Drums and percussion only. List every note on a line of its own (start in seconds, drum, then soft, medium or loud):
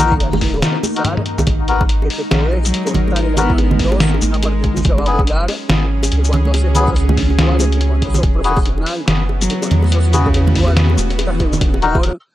0.12 kick loud
0.20 closed hi-hat medium
0.33 high bongo medium
0.33 high conga medium
0.33 low conga loud
0.41 kick medium
0.41 snare soft
0.41 open hi-hat medium
0.54 high bongo medium
0.62 snare loud
0.62 closed hi-hat medium
0.62 shaker medium
0.83 high bongo medium
0.83 high conga medium
0.83 shaker medium
0.96 closed hi-hat medium
1.04 closed hi-hat medium
1.04 high tom medium
1.04 high bongo soft
1.17 high tom medium
1.26 closed hi-hat medium
1.38 mid tom medium
1.38 high bongo medium
1.38 low conga medium
1.38 shaker soft
1.47 kick loud
1.47 closed hi-hat medium
1.47 high bongo medium
1.68 closed hi-hat medium
1.81 kick loud
1.81 high bongo medium
1.89 closed hi-hat medium
2.02 high bongo medium
2.10 open hi-hat medium
2.31 snare loud
2.31 closed hi-hat medium
2.31 high bongo medium
2.53 high bongo medium
2.65 closed hi-hat medium
2.65 shaker medium
2.74 closed hi-hat medium
2.87 high bongo medium
2.87 shaker soft
2.94 closed hi-hat medium
2.94 low conga loud
3.08 high bongo soft
3.08 high conga medium
3.16 closed hi-hat medium
3.37 closed hi-hat medium
3.37 high bongo medium
3.37 low conga medium
3.37 shaker medium
3.50 kick loud
3.58 closed hi-hat medium
3.58 high bongo medium
3.71 high conga medium
3.71 low conga medium
3.79 kick medium
3.79 snare soft
3.79 open hi-hat medium
3.92 high bongo medium
4.00 snare loud
4.00 closed hi-hat medium
4.14 high bongo medium
4.21 high conga loud
4.21 shaker medium
4.34 closed hi-hat soft
4.43 closed hi-hat medium
4.43 high bongo medium
4.64 kick medium
4.64 closed hi-hat medium
4.64 high bongo soft
4.76 low conga medium
4.76 shaker medium
4.85 kick loud
4.85 closed hi-hat medium
4.98 high bongo medium
5.06 closed hi-hat medium
5.19 kick loud
5.19 high bongo medium
5.27 closed hi-hat medium
5.48 open hi-hat medium
5.48 high bongo medium
5.69 snare loud
5.69 closed hi-hat medium
5.69 high bongo soft
6.03 closed hi-hat soft
6.03 high bongo medium
6.03 shaker medium
6.12 closed hi-hat medium
6.24 high bongo soft
6.24 shaker medium
6.33 closed hi-hat medium
6.33 low conga medium
6.45 high conga medium
6.54 closed hi-hat medium
6.54 high bongo medium
6.75 closed hi-hat soft
6.75 high bongo soft
6.75 low conga medium
6.75 shaker medium
6.88 kick loud
6.96 closed hi-hat medium
7.09 high bongo medium
7.09 high conga medium
7.09 low conga medium
7.17 kick medium
7.17 snare soft
7.17 open hi-hat medium
7.30 high bongo medium
7.39 snare loud
7.39 closed hi-hat medium
7.59 high bongo medium
7.59 high conga medium
7.59 shaker medium
7.72 closed hi-hat soft
7.81 closed hi-hat medium
7.81 high bongo soft
8.02 kick medium
8.02 closed hi-hat medium
8.14 high bongo medium
8.14 low conga medium
8.14 shaker medium
8.23 kick loud
8.23 closed hi-hat medium
8.23 high bongo soft
8.44 closed hi-hat soft
8.57 kick loud
8.57 high bongo medium
8.65 closed hi-hat medium
8.78 high bongo soft
8.86 open hi-hat medium
9.08 snare loud
9.08 closed hi-hat medium
9.08 high bongo medium
9.29 high bongo medium
9.41 closed hi-hat soft
9.41 shaker medium
9.50 closed hi-hat medium
9.62 high bongo medium
9.62 shaker medium
9.71 closed hi-hat soft
9.71 low conga medium
9.83 high bongo soft
9.83 high conga medium
9.92 closed hi-hat medium
10.13 closed hi-hat soft
10.13 high bongo medium
10.13 low conga medium
10.13 shaker medium
10.26 kick loud
10.34 closed hi-hat medium
10.34 high bongo medium
10.47 high conga medium
10.47 low conga medium
10.55 kick medium
10.55 snare soft
10.55 open hi-hat medium
10.68 high bongo medium
10.77 snare loud
10.77 closed hi-hat medium
10.90 high bongo medium
10.98 high conga medium
10.98 shaker medium
11.10 closed hi-hat soft
11.19 closed hi-hat medium
11.19 high bongo medium
11.40 kick medium
11.40 closed hi-hat soft
11.40 high bongo soft
11.53 low conga medium
11.53 shaker medium
11.61 kick loud
11.61 closed hi-hat medium
11.74 high bongo medium
11.82 closed hi-hat medium
11.95 kick loud
11.95 high bongo medium
12.03 closed hi-hat medium